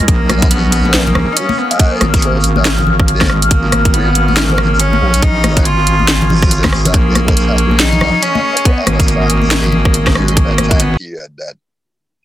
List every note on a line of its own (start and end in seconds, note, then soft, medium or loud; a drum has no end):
0.00 10.97 C#4 medium
0.08 1.14 A#1 medium
0.08 0.53 A#3 loud
0.08 10.97 G#4 medium
0.08 6.92 F5 loud
0.08 kick loud
0.08 closed hi-hat medium
0.29 cross-stick medium
0.29 closed hi-hat medium
0.29 high conga medium
0.42 kick loud
0.42 closed hi-hat medium
0.51 0.95 B3 loud
0.51 closed hi-hat medium
0.72 closed hi-hat medium
0.85 high conga medium
0.94 1.34 A#3 loud
0.94 snare loud
0.94 closed hi-hat medium
1.07 low conga medium
1.15 1.27 A#1 medium
1.15 cross-stick medium
1.15 low conga medium
1.32 1.38 D#4 medium
1.37 1.60 C#4 loud
1.37 closed hi-hat medium
1.49 high conga medium
1.58 1.79 B3 medium
1.71 closed hi-hat medium
1.79 2.61 A#3 medium
1.79 kick loud
1.79 closed hi-hat medium
2.01 3.71 G#1 medium
2.01 cross-stick medium
2.01 closed hi-hat medium
2.01 high conga loud
2.14 kick loud
2.14 closed hi-hat medium
2.22 closed hi-hat medium
2.44 closed hi-hat medium
2.56 high conga medium
2.65 snare loud
2.65 closed hi-hat medium
2.79 low conga medium
2.87 low conga medium
3.00 kick loud
3.00 cross-stick medium
3.08 closed hi-hat medium
3.21 kick medium
3.21 cross-stick medium
3.21 snare soft
3.21 high conga medium
3.30 3.50 G#3 medium
3.30 cross-stick medium
3.42 closed hi-hat medium
3.51 3.96 A#3 loud
3.51 kick loud
3.51 closed hi-hat medium
3.72 5.00 G#1 medium
3.72 cross-stick medium
3.72 closed hi-hat medium
3.72 high conga medium
3.85 kick loud
3.85 closed hi-hat medium
3.94 4.38 B3 medium
3.94 closed hi-hat medium
4.15 closed hi-hat medium
4.28 high conga medium
4.37 4.81 A#3 loud
4.37 snare loud
4.37 closed hi-hat medium
4.50 low conga medium
4.58 cross-stick medium
4.58 low conga medium
4.80 5.24 C#4 loud
4.80 closed hi-hat medium
4.93 high conga loud
5.01 5.45 A#1 medium
5.14 closed hi-hat medium
5.22 5.67 D#4 loud
5.22 kick loud
5.22 closed hi-hat medium
5.44 6.72 G#1 medium
5.44 cross-stick medium
5.44 closed hi-hat medium
5.44 high conga loud
5.57 kick loud
5.57 closed hi-hat medium
5.65 6.51 F4 loud
5.65 closed hi-hat medium
5.87 closed hi-hat medium
5.99 high conga medium
6.08 snare loud
6.08 closed hi-hat medium
6.22 low conga medium
6.30 low conga medium
6.42 kick loud
6.42 cross-stick medium
6.51 closed hi-hat medium
6.64 kick medium
6.64 cross-stick medium
6.64 snare soft
6.64 high conga loud
6.73 6.93 G#1 medium
6.73 cross-stick medium
6.85 closed hi-hat medium
6.85 low conga medium
6.94 8.00 A#1 loud
6.94 7.81 A#3 loud
6.94 10.97 D#5 loud
6.94 kick loud
6.94 closed hi-hat medium
7.15 cross-stick medium
7.15 closed hi-hat medium
7.15 high conga loud
7.28 kick loud
7.28 closed hi-hat medium
7.37 closed hi-hat medium
7.58 closed hi-hat medium
7.71 high conga medium
7.80 8.24 D#4 loud
7.80 snare loud
7.80 closed hi-hat medium
7.92 low conga medium
8.01 8.13 A#1 medium
8.01 cross-stick medium
8.01 low conga medium
8.22 8.67 C#4 loud
8.22 closed hi-hat medium
8.35 high conga medium
8.57 closed hi-hat medium
8.65 8.86 B3 loud
8.65 kick loud
8.65 closed hi-hat medium
8.87 10.57 G#1 medium
8.87 10.17 A#3 loud
8.87 cross-stick medium
8.87 closed hi-hat medium
8.87 high conga medium
9.00 kick loud
9.00 closed hi-hat soft
9.08 closed hi-hat medium
9.30 closed hi-hat soft
9.42 high conga medium
9.51 snare loud
9.51 closed hi-hat medium
9.64 low conga medium
9.72 low conga medium
9.85 kick loud
9.85 cross-stick medium
9.94 closed hi-hat medium
10.06 kick medium
10.06 cross-stick medium
10.06 snare soft
10.06 high conga medium
10.15 10.38 G#3 medium
10.15 cross-stick medium
10.28 closed hi-hat medium
10.37 10.81 A#3 loud
10.37 kick loud
10.37 closed hi-hat medium
10.58 10.97 G#1 medium
10.58 cross-stick medium
10.58 closed hi-hat medium
10.58 high conga medium
10.71 kick loud
10.71 closed hi-hat medium
10.80 10.97 B3 loud
10.80 closed hi-hat medium